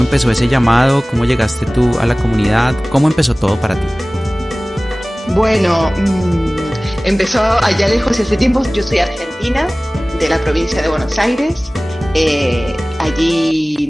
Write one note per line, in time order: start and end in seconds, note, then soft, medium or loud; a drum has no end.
0.00 0.36 B1 loud
0.00 0.37 A3 loud
0.00 0.38 C#4 medium
0.00 0.02 D4 medium
0.00 0.31 D4 medium
0.00 0.40 E4 loud
0.00 0.32 F#4 medium
0.00 0.60 A4 loud
0.00 3.44 A4 medium
0.00 3.44 E5 medium
0.00 1.65 C#6 medium
0.00 5.51 D6 loud
0.00 downlifter medium
0.00 shaker soft
0.11 kick loud
0.11 low conga medium
0.11 shaker medium
0.26 high conga medium
0.26 shaker medium
0.37 0.63 A1 medium
0.37 1.21 A3 medium
0.37 1.21 C#4 medium
0.37 1.22 D4 medium
0.37 1.22 E4 medium
0.37 cross-stick loud
0.37 open hi-hat soft
0.37 high conga medium
0.37 low conga medium
0.37 shaker medium
0.52 shaker soft
0.63 1.12 B4 loud
0.63 kick loud
0.63 low conga medium
0.63 shaker medium
0.78 cross-stick medium
0.78 shaker soft
0.89 open hi-hat medium
0.89 shaker medium
1.03 high conga soft
1.03 shaker medium
1.15 1.40 B1 medium
1.15 1.69 A4 loud
1.15 kick medium
1.15 shaker medium
1.29 cross-stick medium
1.29 shaker medium
1.41 1.66 D2 medium
1.41 cross-stick loud
1.41 open hi-hat medium
1.41 high conga medium
1.41 shaker loud
1.55 shaker medium
1.66 2.06 B1 loud
1.66 2.30 A3 loud
1.66 2.30 C#4 medium
1.66 2.31 D4 medium
1.66 1.75 F4 medium
1.66 3.48 F#4 loud
1.66 3.46 B5 medium
1.66 kick loud
1.66 low conga medium
1.66 shaker medium
1.76 2.34 F#4 loud
1.82 shaker medium
1.93 open hi-hat medium
1.93 high conga medium
1.93 shaker medium
2.07 2.43 B1 loud
2.07 shaker soft
2.18 kick loud
2.18 low conga medium
2.18 shaker medium
2.33 high conga medium
2.33 shaker medium
2.44 2.69 A1 medium
2.44 3.27 A3 medium
2.44 3.28 C#4 medium
2.44 3.28 D4 medium
2.44 3.29 F#4 loud
2.44 cross-stick loud
2.44 open hi-hat soft
2.44 high conga medium
2.44 low conga medium
2.44 shaker medium
2.59 cross-stick loud
2.59 shaker soft
2.70 kick loud
2.70 low conga medium
2.70 shaker medium
2.85 cross-stick medium
2.85 snare medium
2.85 shaker soft
2.96 open hi-hat medium
2.96 shaker medium
3.10 cross-stick medium
3.10 snare medium
3.10 high conga soft
3.10 shaker medium
3.22 3.47 B1 medium
3.22 kick medium
3.22 shaker medium
3.36 shaker medium
3.47 3.73 E2 loud
3.47 3.99 G3 medium
3.47 7.84 G3 medium
3.47 4.00 A3 medium
3.47 4.00 D4 medium
3.47 4.01 F#4 loud
3.47 7.84 F#5 medium
3.47 7.84 A5 medium
3.47 cross-stick loud
3.47 snare medium
3.47 open hi-hat medium
3.47 high conga medium
3.47 shaker loud
3.62 shaker medium
3.74 4.13 E2 loud
3.74 4.02 G4 loud
3.74 kick loud
3.74 low conga medium
3.74 shaker medium
3.88 shaker medium
3.99 4.79 A4 loud
3.99 cross-stick loud
3.99 open hi-hat medium
3.99 high conga medium
3.99 shaker loud
4.13 4.53 E2 loud
4.13 4.44 G3 medium
4.13 4.45 A3 medium
4.13 4.45 D4 medium
4.13 4.46 G4 medium
4.13 shaker soft
4.25 kick loud
4.25 low conga medium
4.25 shaker medium
4.40 high conga medium
4.40 shaker medium
4.51 4.76 D2 medium
4.51 5.34 G3 medium
4.51 5.35 A3 medium
4.51 5.35 D4 medium
4.51 5.36 F#4 medium
4.51 cross-stick loud
4.51 open hi-hat soft
4.51 high conga medium
4.51 low conga medium
4.51 shaker medium
4.66 shaker medium
4.77 5.03 B4 loud
4.77 kick loud
4.77 low conga medium
4.77 shaker medium
4.91 cross-stick loud
4.91 shaker soft
5.03 5.31 D5 loud
5.03 open hi-hat medium
5.03 shaker medium
5.17 high conga soft
5.17 shaker medium
5.29 5.54 E2 medium
5.29 5.55 E5 loud
5.29 kick medium
5.29 shaker medium
5.43 cross-stick medium
5.43 shaker medium
5.54 5.80 F#2 loud
5.54 5.84 D5 loud
5.54 7.85 E6 loud
5.54 cross-stick loud
5.54 open hi-hat medium
5.54 high conga medium
5.54 shaker loud
5.69 shaker medium
5.80 6.19 E2 loud
5.80 5.87 F#3 medium
5.80 6.44 A3 medium
5.80 6.44 D4 medium
5.80 6.45 A4 loud
5.80 6.10 B4 loud
5.80 kick loud
5.80 low conga medium
5.80 shaker medium
5.86 6.47 G3 loud
5.95 shaker medium
6.06 6.22 A4 medium
6.06 open hi-hat medium
6.06 high conga medium
6.06 shaker medium
6.20 6.59 E2 loud
6.20 7.21 A4 loud
6.20 shaker soft
6.32 kick loud
6.32 low conga medium
6.32 shaker medium
6.46 high conga medium
6.46 shaker medium
6.57 6.83 B1 loud
6.57 7.41 G3 medium
6.57 7.42 A3 medium
6.57 7.42 D4 medium
6.57 6.66 F#4 medium
6.57 cross-stick loud
6.57 open hi-hat soft
6.57 high conga medium
6.57 low conga medium
6.57 shaker medium
6.67 7.46 G4 medium
6.72 cross-stick loud
6.72 mid tom loud
6.72 shaker medium
6.84 kick loud
6.84 low conga medium
6.84 shaker medium
6.98 kick loud
6.98 cross-stick loud
6.98 snare medium
6.98 shaker soft
7.10 open hi-hat medium
7.10 shaker medium
7.24 cross-stick medium
7.24 snare medium
7.24 high conga soft
7.24 shaker medium
7.35 7.85 B4 loud
7.35 kick medium
7.35 clap loud
7.35 shaker medium
7.50 7.61 D2 medium
7.50 shaker medium
7.61 7.75 F#2 medium
7.61 cross-stick loud
7.61 snare medium
7.61 open hi-hat medium
7.61 high conga medium
7.61 shaker loud
7.76 7.87 E2 medium
7.76 shaker medium
7.86 8.26 B1 loud
7.86 8.19 A3 loud
7.86 8.19 B3 medium
7.86 8.20 D4 medium
7.86 8.20 E4 loud
7.86 11.71 A4 medium
7.86 8.62 D5 loud
7.86 11.71 E5 medium
7.86 11.72 C#6 medium
7.86 11.71 D6 loud
7.86 kick loud
7.86 low conga medium
7.86 shaker medium
8.02 shaker medium
8.13 cross-stick loud
8.13 open hi-hat medium
8.13 high conga medium
8.13 shaker medium
8.27 8.64 B1 loud
8.27 8.58 A3 medium
8.27 8.58 B3 medium
8.27 8.59 D4 medium
8.27 8.59 F#4 medium
8.27 shaker soft
8.39 kick loud
8.39 low conga medium
8.39 shaker medium
8.53 high conga medium
8.53 shaker medium
8.64 8.90 A1 medium
8.64 9.48 A3 medium
8.64 9.49 C#4 medium
8.64 9.49 D4 medium
8.64 9.50 E4 loud
8.64 cross-stick loud
8.64 open hi-hat soft
8.64 high conga medium
8.64 low conga medium
8.64 shaker medium
8.80 shaker medium
8.91 9.19 D5 loud
8.91 kick loud
8.91 low conga medium
8.91 shaker medium
9.05 cross-stick medium
9.05 shaker soft
9.17 9.43 B4 loud
9.17 open hi-hat medium
9.17 shaker medium
9.31 high conga soft
9.31 shaker medium
9.43 9.68 B1 medium
9.43 9.71 B4 loud
9.43 kick medium
9.43 shaker medium
9.57 cross-stick medium
9.57 shaker medium
9.68 9.94 D2 medium
9.68 11.24 A4 loud
9.68 cross-stick loud
9.68 open hi-hat medium
9.68 high conga medium
9.68 shaker loud
9.83 shaker medium
9.94 10.33 B1 loud
9.94 10.57 A3 loud
9.94 10.58 C#4 medium
9.94 10.58 D4 medium
9.94 10.59 E4 loud
9.94 kick loud
9.94 low conga medium
9.94 shaker medium
10.09 shaker medium
10.21 open hi-hat medium
10.21 high conga medium
10.21 shaker loud
10.35 10.71 B1 loud
10.35 shaker soft
10.46 kick loud
10.46 low conga medium
10.46 shaker medium
10.60 high conga medium
10.60 shaker medium
10.71 10.97 A1 medium
10.71 11.55 A3 medium
10.71 11.55 C#4 medium
10.71 11.56 D4 medium
10.71 11.56 E4 loud
10.71 cross-stick loud
10.71 open hi-hat soft
10.71 high conga medium
10.71 low conga medium
10.71 shaker medium
10.86 cross-stick medium
10.86 shaker medium
10.98 kick loud
10.98 low conga medium
10.98 shaker medium
11.12 cross-stick medium
11.12 snare medium
11.12 shaker soft
11.23 open hi-hat medium
11.23 shaker medium
11.38 cross-stick loud
11.38 snare medium
11.38 high conga soft
11.38 shaker medium
11.50 11.75 B1 loud
11.50 kick medium
11.50 shaker medium
11.64 shaker medium
11.75 12.01 E2 loud
11.75 12.27 G3 medium
11.75 13.51 G3 medium
11.75 12.27 A3 medium
11.75 12.28 D4 medium
11.75 12.28 F#4 loud
11.75 13.51 F#5 medium
11.75 13.51 A5 medium
11.75 13.51 D6 loud
11.75 cross-stick loud
11.75 snare medium
11.75 open hi-hat medium
11.75 high conga medium
11.75 shaker loud
11.90 shaker medium
12.01 12.40 E2 loud
12.01 12.29 G4 loud
12.01 kick loud
12.01 low conga medium
12.01 shaker medium
12.16 shaker medium
12.27 13.05 A4 loud
12.27 cross-stick loud
12.27 open hi-hat medium
12.27 high conga medium
12.27 shaker medium
12.41 12.78 E2 loud
12.41 12.72 G3 medium
12.41 12.72 A3 medium
12.41 12.73 D4 medium
12.41 12.73 F#4 medium
12.41 shaker soft
12.52 kick loud
12.52 low conga medium
12.52 shaker medium
12.67 high conga medium
12.67 shaker medium
12.78 13.04 D2 medium
12.78 13.51 G3 medium
12.78 13.51 A3 medium
12.78 13.51 D4 medium
12.78 13.51 F#4 medium
12.78 cross-stick loud
12.78 open hi-hat soft
12.78 high conga medium
12.78 low conga medium
12.78 shaker medium
12.93 shaker medium
13.04 13.32 B4 loud
13.04 kick loud
13.04 low conga medium
13.04 shaker medium
13.19 cross-stick medium
13.19 shaker medium
13.30 13.51 D5 loud
13.30 open hi-hat medium
13.30 shaker medium
13.44 high conga soft
13.44 shaker medium